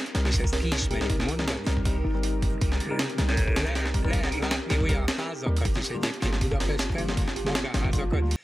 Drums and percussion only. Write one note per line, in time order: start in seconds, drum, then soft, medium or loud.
0.06 closed hi-hat soft
0.15 snare medium
0.15 open hi-hat medium
0.25 snare soft
0.34 kick loud
0.34 open hi-hat medium
0.44 kick medium
0.53 snare soft
0.53 open hi-hat medium
0.72 snare loud
0.72 open hi-hat medium
0.82 kick medium
0.91 open hi-hat medium
1.01 snare medium
1.10 kick loud
1.10 open hi-hat medium
1.20 snare soft
1.29 open hi-hat medium
1.39 snare soft
1.48 snare loud
1.48 open hi-hat medium
1.67 snare medium
1.67 open hi-hat medium
1.77 kick medium
1.85 kick loud
1.85 open hi-hat medium
2.23 open hi-hat medium
2.42 kick loud
2.42 open hi-hat medium
2.61 kick loud
2.61 open hi-hat medium
2.72 snare soft
2.80 open hi-hat medium
2.99 snare loud
2.99 open hi-hat medium
3.10 closed hi-hat soft
3.18 snare medium
3.18 open hi-hat medium
3.29 snare soft
3.37 kick loud
3.37 open hi-hat medium
3.48 kick loud
3.56 snare loud
3.56 open hi-hat medium
3.67 closed hi-hat soft
3.75 snare soft
3.75 open hi-hat medium
3.86 snare soft
3.94 kick loud
3.94 open hi-hat medium
4.05 kick medium
4.13 kick loud
4.13 open hi-hat medium
4.24 snare soft
4.32 open hi-hat medium
4.43 snare soft
4.51 snare loud
4.51 open hi-hat medium
4.70 snare medium
4.70 open hi-hat medium
4.80 kick medium
4.89 kick loud
4.89 open hi-hat medium
5.08 snare loud
5.08 open hi-hat medium
5.18 snare soft
5.57 open hi-hat medium
5.65 kick loud
5.65 open hi-hat medium
5.76 snare soft
5.84 open hi-hat medium
6.03 snare loud
6.03 open hi-hat medium
6.14 closed hi-hat soft
6.22 snare medium
6.22 open hi-hat medium
6.33 snare soft
6.41 kick loud
6.41 open hi-hat medium
6.52 kick loud
6.60 snare soft
6.60 open hi-hat medium
6.79 snare loud
6.79 open hi-hat medium
6.90 kick medium
6.98 open hi-hat medium
7.09 snare medium
7.17 kick loud
7.17 open hi-hat medium
7.28 snare soft
7.36 open hi-hat medium
7.47 snare soft
7.55 snare loud
7.55 open hi-hat medium
7.74 snare medium
7.74 open hi-hat medium
7.84 kick loud
7.93 kick loud
7.93 open hi-hat medium
8.31 open hi-hat medium